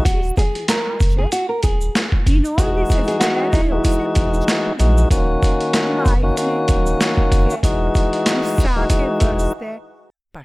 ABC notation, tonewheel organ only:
X:1
M:4/4
L:1/16
Q:"Swing 16ths" 1/4=95
K:Ebphr
V:1 name="Tonewheel organ"
z16 | [=E,^G,^D^F]6 z [E,G,DF] [E,G,DF]6 [E,G,DF]2 | [E,B,DG]6 z [E,B,DG] [E,B,DG]6- [E,B,DG] z | [=E,^G,^D^F]6 z [E,G,DF] [E,G,DF]4 z4 |]